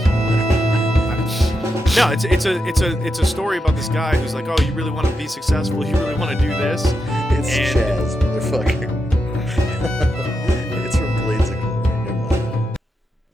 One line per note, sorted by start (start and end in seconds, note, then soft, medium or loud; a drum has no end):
0.03 0.41 A1 loud
0.03 0.28 A2 medium
0.03 1.84 C3 medium
0.03 0.28 E3 medium
0.03 1.84 A3 medium
0.03 0.28 A3 medium
0.03 1.84 B3 medium
0.03 0.28 C4 medium
0.03 1.59 E4 loud
0.03 1.84 E4 medium
0.03 0.27 E4 medium
0.03 0.27 B4 medium
0.03 1.62 E5 loud
0.03 kick loud
0.03 floor tom medium
0.28 0.50 A3 soft
0.28 0.50 C4 soft
0.28 0.50 E4 medium
0.28 0.50 B4 medium
0.28 floor tom medium
0.50 0.86 A1 loud
0.50 0.73 A2 medium
0.50 0.73 E3 medium
0.50 0.73 A3 medium
0.50 0.73 C4 medium
0.50 0.72 E4 medium
0.50 0.71 B4 medium
0.50 kick loud
0.50 snare loud
0.50 floor tom medium
0.50 tambourine loud
0.72 0.95 A3 medium
0.72 0.95 C4 medium
0.72 0.96 E4 medium
0.72 0.95 B4 medium
0.72 floor tom medium
0.95 1.13 C2 medium
0.95 1.18 A3 medium
0.95 1.18 C4 medium
0.95 1.17 E4 medium
0.95 1.17 B4 medium
0.95 kick loud
0.95 floor tom medium
1.18 1.41 A3 medium
1.18 1.40 C4 medium
1.18 1.41 E4 medium
1.18 1.41 B4 medium
1.18 floor tom medium
1.40 1.50 E2 medium
1.40 1.64 A2 medium
1.40 1.64 E3 medium
1.40 1.64 A3 medium
1.40 1.64 C4 medium
1.40 1.64 E4 medium
1.40 1.62 B4 medium
1.40 kick loud
1.40 snare medium
1.40 tambourine loud
1.52 1.79 A2 medium
1.64 1.86 A3 soft
1.64 1.86 C4 soft
1.64 1.87 E4 medium
1.64 1.86 B4 medium
1.64 snare medium
1.75 snare medium
1.85 2.21 A2 medium
1.85 2.09 A2 medium
1.85 2.09 E3 medium
1.85 2.09 A3 medium
1.85 2.09 C4 medium
1.85 2.08 E4 medium
1.85 2.08 B4 medium
1.85 kick loud
1.85 floor tom loud
2.09 2.31 A3 soft
2.09 2.31 C4 soft
2.09 2.32 E4 medium
2.09 2.31 B4 medium
2.09 floor tom medium
2.31 2.67 A2 medium
2.31 2.54 A2 medium
2.31 2.54 E3 medium
2.31 2.54 A3 medium
2.31 2.54 C4 medium
2.31 2.54 E4 medium
2.31 2.53 B4 medium
2.31 kick medium
2.31 snare medium
2.54 2.76 A3 soft
2.54 2.77 C4 soft
2.54 2.77 E4 soft
2.54 2.77 B4 medium
2.77 2.86 C3 medium
2.77 3.18 E3 medium
2.77 3.00 A3 medium
2.77 3.00 C4 medium
2.77 2.99 E4 medium
2.77 2.98 B4 medium
2.77 kick medium
2.77 floor tom medium
2.87 3.14 E2 medium
2.99 3.22 A3 soft
2.99 3.22 C4 soft
2.99 3.22 E4 medium
2.99 3.22 B4 medium
3.22 3.40 E2 medium
3.22 3.45 A2 medium
3.22 3.45 E3 medium
3.22 3.45 A3 medium
3.22 3.45 C4 medium
3.22 3.45 E4 medium
3.22 3.44 B4 medium
3.22 kick loud
3.22 snare medium
3.45 3.67 A3 soft
3.45 3.68 C4 soft
3.45 3.68 E4 soft
3.45 3.68 B4 medium
3.67 4.03 A2 medium
3.67 3.90 A2 medium
3.67 3.91 E3 medium
3.67 3.91 A3 medium
3.67 3.91 C4 medium
3.67 3.90 E4 medium
3.67 3.90 B4 medium
3.67 kick loud
3.67 floor tom loud
3.90 4.13 A3 soft
3.90 4.13 C4 medium
3.90 4.13 E4 medium
3.90 4.13 B4 medium
3.90 floor tom medium
4.12 4.48 A2 medium
4.12 4.36 A2 medium
4.12 4.36 E3 medium
4.12 4.36 A3 medium
4.12 4.35 C4 medium
4.12 4.35 E4 medium
4.12 4.34 B4 medium
4.12 kick medium
4.12 snare medium
4.35 4.57 A3 soft
4.35 4.58 C4 soft
4.35 4.58 E4 soft
4.35 4.58 B4 medium
4.58 4.67 C3 medium
4.58 4.99 E3 medium
4.58 4.81 A3 medium
4.58 4.81 C4 medium
4.58 4.80 E4 medium
4.58 4.79 B4 medium
4.58 kick loud
4.58 floor tom loud
4.69 4.96 E2 medium
4.81 5.03 A3 soft
4.81 5.03 C4 soft
4.81 5.04 E4 soft
4.81 5.03 B4 medium
4.81 floor tom medium
5.03 5.21 A2 medium
5.03 5.26 A2 medium
5.03 5.26 E3 medium
5.03 5.26 A3 medium
5.03 5.25 C4 medium
5.03 5.25 E4 medium
5.03 5.24 B4 medium
5.03 kick medium
5.03 snare medium
5.25 5.49 A3 soft
5.25 5.49 C4 soft
5.25 5.49 E4 soft
5.25 5.48 B4 soft
5.48 5.84 G2 medium
5.48 5.71 G2 medium
5.48 9.08 D3 medium
5.48 5.72 D3 medium
5.48 7.28 G3 medium
5.48 5.72 G3 medium
5.48 7.28 B3 medium
5.48 5.72 B3 medium
5.48 5.71 D4 medium
5.48 7.28 G4 medium
5.48 5.71 G4 medium
5.48 6.17 B4 medium
5.48 kick medium
5.48 floor tom medium
5.71 5.93 G3 soft
5.71 5.94 B3 soft
5.71 5.95 D4 soft
5.71 5.94 G4 medium
5.71 floor tom medium
5.94 6.12 D2 medium
5.94 6.17 G3 soft
5.94 6.17 B3 medium
5.94 6.17 D4 soft
5.94 6.16 G4 medium
5.94 6.07 D5 medium
5.94 kick medium
5.94 snare medium
5.94 floor tom medium
6.06 6.16 E5 medium
6.16 6.34 G2 medium
6.16 6.39 G3 soft
6.16 6.40 B3 soft
6.16 6.40 D4 soft
6.16 6.40 G4 soft
6.16 7.28 B4 medium
6.16 6.48 F#5 medium
6.16 floor tom medium
6.39 6.75 G2 medium
6.39 6.62 G2 medium
6.39 6.62 D3 medium
6.39 6.63 G3 medium
6.39 6.63 B3 medium
6.39 6.62 D4 medium
6.39 6.61 G4 medium
6.39 kick medium
6.39 floor tom medium
6.50 6.63 E5 medium
6.61 6.83 G3 soft
6.61 6.84 B3 soft
6.61 6.85 D4 soft
6.61 6.85 G4 soft
6.61 6.86 D5 medium
6.61 floor tom medium
6.84 7.20 A1 medium
6.84 7.07 B2 medium
6.84 7.07 G3 soft
6.84 7.07 B3 medium
6.84 7.07 D4 soft
6.84 7.06 G4 medium
6.84 7.07 B4 medium
6.84 kick medium
6.84 snare medium
6.84 floor tom medium
7.07 7.31 C3 medium
7.07 7.29 G3 soft
7.07 7.30 B3 soft
7.07 7.29 D4 soft
7.07 7.30 G4 soft
7.07 7.39 A4 medium
7.07 floor tom medium
7.30 7.66 D2 medium
7.30 7.53 D3 medium
7.30 7.53 F#3 medium
7.30 10.90 F#3 medium
7.30 9.10 A3 medium
7.30 7.53 A3 medium
7.30 7.52 D4 medium
7.30 10.90 F#4 medium
7.30 7.52 F#4 medium
7.30 kick medium
7.30 floor tom medium
7.42 7.55 C5 medium
7.53 7.74 A3 soft
7.53 7.75 D4 soft
7.53 7.75 F#4 soft
7.53 8.89 D5 medium
7.53 floor tom medium
7.75 7.93 A1 medium
7.75 7.98 F#3 soft
7.75 7.98 A3 soft
7.75 7.97 D4 soft
7.75 7.96 F#4 medium
7.75 kick medium
7.75 snare medium
7.75 floor tom medium
7.98 8.16 D2 medium
7.98 8.20 A3 soft
7.98 8.21 D4 soft
7.98 8.21 F#4 soft
7.98 8.66 A4 medium
7.98 floor tom medium
8.20 8.57 D2 medium
8.20 8.62 A2 medium
8.20 8.43 D3 medium
8.20 8.44 F#3 medium
8.20 8.44 A3 medium
8.20 8.43 D4 medium
8.20 8.42 F#4 medium
8.20 kick medium
8.20 floor tom medium
8.43 8.65 A3 soft
8.43 8.66 D4 soft
8.43 8.66 F#4 soft
8.43 floor tom medium
8.65 9.02 C2 medium
8.65 8.89 F#3 medium
8.65 8.89 A3 medium
8.65 8.89 D4 medium
8.65 8.87 F#4 medium
8.65 9.09 A4 medium
8.65 kick medium
8.65 snare medium
8.65 floor tom medium
8.89 9.11 A3 soft
8.89 9.11 D4 soft
8.89 9.10 F#4 medium
8.89 floor tom medium
9.10 9.48 B1 medium
9.10 9.34 B2 medium
9.10 10.92 D#3 medium
9.10 9.34 F#3 medium
9.10 9.34 B3 medium
9.10 9.32 D#4 medium
9.10 9.32 F#4 medium
9.10 12.76 B4 medium
9.10 9.36 B4 medium
9.10 kick loud
9.10 floor tom medium
9.33 9.55 B3 soft
9.33 9.56 D#4 medium
9.33 9.56 F#4 medium
9.33 9.81 B4 medium
9.33 floor tom medium
9.55 9.75 F#2 medium
9.55 9.98 D#3 medium
9.55 9.79 F#3 medium
9.55 9.79 B3 medium
9.55 9.78 D#4 medium
9.55 9.77 F#4 medium
9.55 9.69 D#5 medium
9.55 kick medium
9.55 snare medium
9.55 floor tom medium
9.68 9.80 E5 medium
9.78 9.97 B1 medium
9.78 10.01 B3 soft
9.78 10.01 D#4 soft
9.78 10.01 F#4 soft
9.78 10.27 B4 medium
9.78 10.12 F#5 medium
9.78 floor tom medium
10.01 10.39 B1 medium
10.01 10.25 B2 medium
10.01 10.25 F#3 medium
10.01 10.25 B3 medium
10.01 10.24 D#4 medium
10.01 10.23 F#4 medium
10.01 kick medium
10.01 floor tom medium
10.15 10.26 E5 medium
10.24 10.46 B3 soft
10.24 10.47 D#4 soft
10.24 10.48 F#4 soft
10.24 10.49 B4 medium
10.24 10.73 D#5 medium
10.24 floor tom medium
10.47 10.84 B1 medium
10.47 10.89 D#3 medium
10.47 10.71 F#3 soft
10.47 10.70 B3 medium
10.47 10.69 D#4 medium
10.47 10.68 F#4 medium
10.47 kick loud
10.47 snare medium
10.47 floor tom medium
10.70 10.92 B3 soft
10.70 10.92 D#4 soft
10.70 10.93 F#4 soft
10.70 11.62 E5 medium
10.70 floor tom medium
10.92 11.29 A1 medium
10.92 11.15 A2 medium
10.92 12.73 C3 medium
10.92 11.16 E3 medium
10.92 11.16 A3 medium
10.92 12.74 A3 medium
10.92 11.15 C4 medium
10.92 11.14 E4 medium
10.92 12.73 E4 medium
10.92 11.13 B4 medium
10.92 kick loud
10.92 floor tom medium
11.15 11.37 A3 soft
11.15 11.38 C4 soft
11.15 11.28 D4 medium
11.15 11.38 E4 soft
11.15 11.38 B4 soft
11.15 floor tom medium
11.28 12.06 E4 soft
11.38 11.57 E2 medium
11.38 11.61 A3 medium
11.38 11.61 C4 medium
11.38 11.61 E4 medium
11.38 11.59 B4 medium
11.38 kick medium
11.38 snare medium
11.38 floor tom medium
11.61 11.79 A1 medium
11.61 11.83 A3 soft
11.61 11.83 C4 soft
11.61 11.84 E4 soft
11.61 11.84 B4 soft
11.61 floor tom medium
11.83 12.20 A1 medium
11.83 12.07 A2 medium
11.83 12.07 E3 medium
11.83 12.07 A3 medium
11.83 12.06 C4 medium
11.83 12.05 E4 medium
11.83 12.05 B4 medium
11.83 kick medium
11.83 floor tom medium
12.06 12.27 A3 soft
12.06 12.28 C4 soft
12.06 12.29 E4 soft
12.06 12.29 B4 medium
12.06 floor tom medium
12.28 12.66 A1 medium
12.28 12.52 B2 medium
12.28 12.52 A3 medium
12.28 12.52 C4 medium
12.28 12.51 E4 medium
12.28 12.50 B4 medium
12.28 kick medium
12.28 snare medium
12.28 floor tom medium
12.52 12.75 A2 medium
12.52 12.74 A3 soft
12.52 12.74 C4 soft
12.52 12.75 E4 soft
12.52 12.75 B4 soft
12.52 floor tom medium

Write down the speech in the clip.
No, I don't. Even, I, no, it's it's a it's a it's a story about this guy who's like, oh, you really want to be successful, you really want to do this. it's And- Chazz, motherfucker. Who? it's from Blades of Glory. Never mind.